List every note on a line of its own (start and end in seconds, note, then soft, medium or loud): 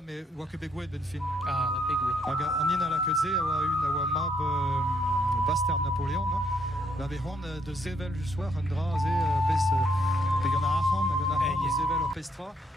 0.28 12.13 B1 medium
0.28 12.13 F#2 medium
1.20 1.44 B5 medium
1.43 2.26 D#6 medium
2.24 2.32 F#5 medium
2.30 3.39 E6 medium
3.40 4.21 D#6 medium
4.20 4.30 C6 soft
4.28 6.65 B5 medium
8.93 9.87 A5 medium
9.85 11.63 C6 loud
11.62 12.13 B5 medium